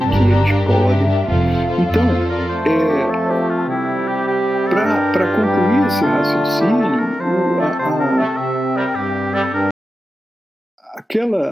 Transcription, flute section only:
0.10 A#5
0.49 F5
0.69 G5
0.88 E5
1.30 F5
2.51 A5
3.69 G5
4.86 G5
5.44 G5
6.03 A5
7.21 A5
8.38 G5
9.54 G5

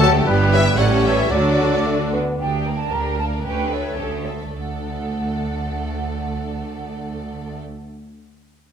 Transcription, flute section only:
0.00 F#5
0.52 C#5
0.78 D5
1.05 C#5
1.32 A4
2.40 G5
2.76 A5
2.92 A#5
3.18 A5
3.46 G5
3.72 C#5
4.56 F#5

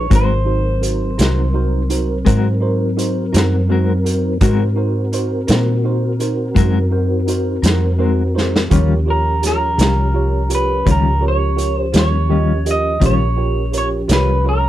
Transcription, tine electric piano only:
0.10 D#4 F#4 A#4 C5
0.45 D#4 F#4 A#4 C5
0.81 D#4 F#4 A#4 C5
1.18 D#4 F#4 A#4 C5
1.54 D#4 F#4 A#4 C5
1.89 D#4 F#4 A#4 C5
2.25 D#4 F#4 A#4 C5
2.60 D#4 F#4 A#4 C5
2.97 D#4 F#4 A#4 C5
3.32 D#4 F#4 A#4 C5
3.68 D#4 F#4 A#4 C5
4.04 D#4 F#4 A#4 C5
4.41 D#4 F#4 A#4 C5
4.76 D#4 F#4 A#4 C5
5.12 D#4 F#4 A#4 C5
5.47 D#4 F#4 A#4 C5
5.84 D#4 F#4 A#4 C5
6.20 D#4 F#4 A#4 C5
6.55 D#4 F#4 A#4 C5
6.91 D#4 F#4 A#4 C5
7.27 D#4 F#4 A#4 C5
7.63 D#4 F#4 A#4 C5
7.98 D#4 F#4 A#4 C5
8.34 D#4 F#4 A#4 C5
8.70 F4 G4 A#4 C#5
9.06 F4 G4 A#4 C#5
9.42 F4 G4 A#4 C#5
9.78 F4 G4 A#4 C#5
10.14 F4 G4 A#4 C#5
10.49 F4 G4 A#4 C#5
10.85 F4 G4 A#4 C#5
11.20 F4 G4 A#4 C#5
11.56 F4 G4 A#4 C#5
11.93 F4 G4 A#4 C#5
12.29 F4 G4 A#4 D#5
12.65 F4 G4 A#4 D#5
13.01 F4 G4 A#4 C#5
13.36 F4 G4 A#4 C#5
13.72 F4 G4 A#4 C#5
14.08 F4 G4 A#4 C#5
14.44 F4 G4 A#4 C#5

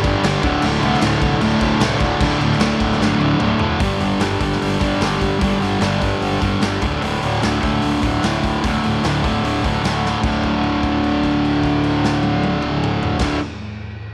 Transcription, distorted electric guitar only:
Already playing: G2
0.03 G3
0.07 D3
0.24 G2 D3 G3
0.44 D2 A2 D3
0.63 D2 A2
0.68 D3
0.81 D3
0.85 A2
1.01 D2 A2 D3
1.41 D2 A2 D3
1.61 A2 D3
1.81 D2 A2 D3
2.00 D3
2.04 A2
2.20 D2 A2 D3
2.40 A2 D3
2.59 D2 A2 D3
3.00 D2 A2 D3
3.20 D3
3.24 A2
3.39 D2 A2 D3
3.60 A2 D3
3.80 G2 D3
3.84 G3
4.00 D3 G3
4.20 G2 D3 G3
4.40 D3 G3
4.80 D3 G3
5.01 G2 D3 G3
5.39 G2 D3 G3
5.59 D3 G3
5.79 G2 D3 G3
6.01 D3 G3
6.42 D3 G3
6.61 G2 D3 G3
6.83 D2 A2 D3
7.02 D2 A2 D3
7.22 A2 D3
7.41 D2 A2 D3
7.61 A2 D3
8.02 A2 D3
8.23 D2 A2 D3
8.64 D2 A2 D3
8.84 A2 D3
9.03 D2 A2 D3
9.23 A2 D3
9.64 A2 D3
9.82 D2 A2 D3
10.21 D2 A2
10.26 D3
13.18 D2 A2
13.22 D3

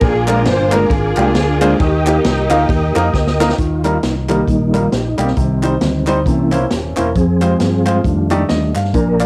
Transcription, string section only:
0.02 D4 F4 G#4
0.29 A#4
0.48 C5
0.74 A#4
0.91 D4 F4 G#4
1.81 A#3 D#4 G4

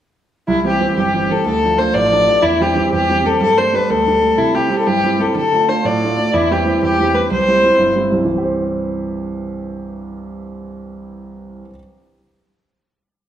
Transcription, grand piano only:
0.48 C2
0.65 E3 G3 C4
0.81 E3 G3 C4
0.97 G1
1.14 E3 G3 C4
1.30 E3 G3 C4
1.46 D2
1.64 F3 A3 D4
1.79 F3 A3 D4
1.95 A1
2.12 F3 A3 D4
2.28 F3 A3 D4
2.43 E2
2.60 E3 G3 C4
2.75 E3 G3 C4
2.93 E2
3.10 E3 G3 C4
3.25 E3 G3 C4
3.41 G2
3.57 G3 A3 D4
3.73 G3 A3 D4
3.90 D2
4.07 G3 A3 D4
4.22 G3 A3 D4
4.38 C3
4.55 G3 C4 E4
4.70 G3 C4 E4
4.87 G2
5.04 G3 C4 E4
5.20 G3 C4 E4
5.35 D3
5.53 A3 D4 F4
5.68 A3 D4 F4
5.85 A2
6.03 A3 D4 F4
6.18 A3 D4 F4
6.34 E2
6.51 G3 C4 E4
6.65 G3 C4 E4
6.82 E2
6.99 G3 C4 E4
7.14 G3 C4 E4
7.31 C2
7.48 G3 C4 E4
7.63 G3 C4 E4
7.78 G1
7.96 G3 C4 E4
8.12 C2 G3 C4 E4
8.18 G2
8.25 E3
8.32 C4
8.38 G4
8.44 C5

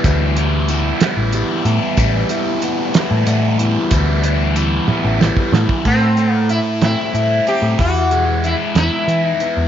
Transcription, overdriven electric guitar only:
0.05 E3 G3 B3 E4
0.38 E3 G3 B3 E4
0.70 E3 G3 B3 E4
1.02 E3 G3 B3 E4
1.33 E3 G3 B3 E4
1.66 E3 G3 B3 E4
1.98 E3 G3 B3 E4
2.31 E3 G3 B3 E4
2.63 E3 G3 B3 E4
2.95 E3 G3 B3 E4
3.27 E3 G3 B3 E4
3.59 E3 G3 B3 E4
3.91 E3 G3 B3 E4
4.24 E3 G3 B3 E4
4.56 E3 G3 B3 E4
4.89 E3 G3 B3 E4
5.20 E3 G3 B3 E4
5.53 E3 G3 B3 E4
5.86 A2
6.18 A3
6.50 E4
6.83 C4
7.15 E4
7.47 C4
7.79 E3
8.11 G#3
8.44 E4
8.76 B3
9.08 E4
9.41 B3

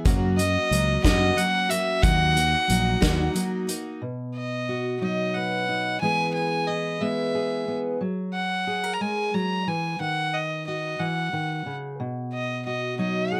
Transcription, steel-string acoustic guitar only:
4.02 B2
4.69 F#4
5.01 F#3 D#4
5.36 B4
5.69 D#4
6.02 E3 G#3 B3 E4 G#4
6.69 E4
7.01 G#3 B3
7.35 G#4
7.68 B3
8.01 F#3
8.67 G#4
8.84 A#4
9.01 G#3
9.34 F#3
9.67 E3
10.00 D#3
10.68 F#4
10.99 E3
11.33 D#3
11.66 C#3
12.00 B2
12.67 F#4
12.99 F#3 D#4
13.32 G#4

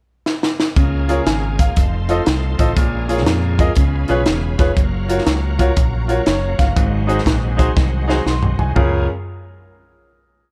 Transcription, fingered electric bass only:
0.76 C#2
1.26 G#1
1.77 F1
2.27 C2
2.59 A1
2.77 A#1
3.27 F2
3.77 C#2
4.10 B1
4.27 E1
4.59 F1
4.77 F#1
5.27 C#2
5.77 A#1
6.27 F#1
6.59 G1
6.76 G#1
7.26 A#1
7.77 C2
8.26 B1
8.59 C2
8.76 C#2

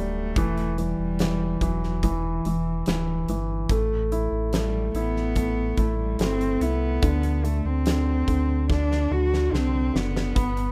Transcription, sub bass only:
Already playing: D1
0.36 E1
0.98 E1
1.61 E1
2.45 E1
2.87 D1
3.28 G1
3.70 A1
4.31 A1
4.94 A1
5.77 A1
6.19 G1
6.60 C2
7.03 D2
7.65 D2
8.28 D2
9.11 D2
9.52 C2
9.94 F#1
10.36 G1

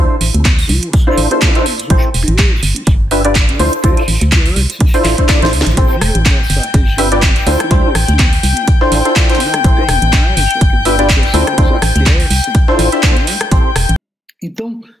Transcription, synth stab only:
Already playing: D4 E4 F4 A4 C5
1.07 D4 E4 F4 A4 C5
1.31 D4 E4 F4 A4 C5
1.42 E4 F4 A4
1.55 D4 E4 F4 A4 C5
1.90 C4 E4 G4 A4 C5
3.11 D4 F4 G4 B4 E5
3.25 D4 F4 G4 B4 D5
3.60 D4 E4 F4 A4 C5
3.84 D4 E4 F4 A4 C5
4.94 D4 E4 F4 A4 C5
5.18 D4 E4 F4 A4 C5
5.29 D4 E4 F4 A4 D5
5.42 D4 E4 F4 A4 C5
5.77 C4 E4 G4 A4 C5
6.98 D4 F4 G4 B4 E5
7.12 D4 F4 G4 B4 D5
7.47 D4 E4 F4 A4 C5
7.71 D4 E4 F4 A4 C5
8.81 D4 E4 F4 A4 C5
9.05 D4 E4 F4 A4 C5
9.16 D4 E4 F4 D5
9.30 D4 E4 F4 A4 C5
9.64 C4 E4 G4 A4 C5
10.85 D4 F4 G4 B4 E5
10.99 D4 F4 G4 B4 D5
11.34 D4 E4 F4 A4 C5
11.58 D4 E4 F4 A4 C5
12.68 D4 E4 F4 A4 C5
12.92 D4 E4 F4 A4 E5
13.03 D4 E4 F4 A4 C5
13.51 C4 E4 G4 A4 C5

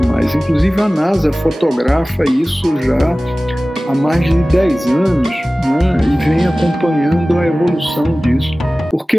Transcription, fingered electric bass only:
0.03 F#1
1.15 G#1
1.89 muted fingered electric bass stroke
2.09 F#1
2.46 F#1
2.83 G#1
3.01 B1
4.14 C#2
4.88 muted fingered electric bass stroke
5.07 B1
5.26 muted fingered electric bass stroke
5.45 B1
5.81 C#2
6.00 D#2
7.11 F2
7.87 muted fingered electric bass stroke
8.05 D#2
8.24 D#2
8.62 C2

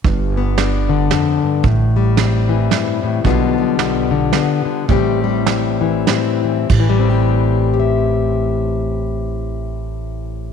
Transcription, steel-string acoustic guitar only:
0.05 G2
0.37 B3
0.58 D4
0.89 D3
1.11 F2
1.43 G2
1.64 A2
1.96 G3
2.17 C4
2.49 E3
2.71 G2
3.03 A2
3.24 B2 D3 G3 B3 F4
3.58 G3
3.79 B3
4.11 D3
4.34 B3
4.65 D3
4.88 A2 E3 G3 C4 G4
5.24 G3
5.48 C4
5.81 E3
6.08 C4
6.44 E3
6.69 A2
6.80 E3
6.89 G3
6.99 C4
7.10 G4
7.74 G4
7.80 E5

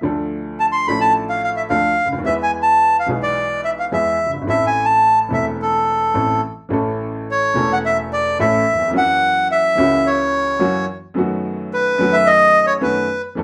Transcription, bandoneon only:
0.60 A5
0.72 C6
0.87 B5
1.01 A5
1.29 F5
1.44 F5
1.56 E5
1.70 F5
2.26 E5
2.43 G#5
2.62 A5
2.99 F5
3.22 D5
3.65 E5
3.79 F5
3.93 E5
4.49 E5
4.67 G#5
4.85 A5
5.34 E5
5.62 A4
7.31 C#5
7.73 F#5
7.86 E5
8.13 D5
8.40 E5
8.97 F#5
9.52 E5
10.07 C#5
11.73 B4
12.13 E5
12.26 D#5
12.67 C#5
12.83 B4

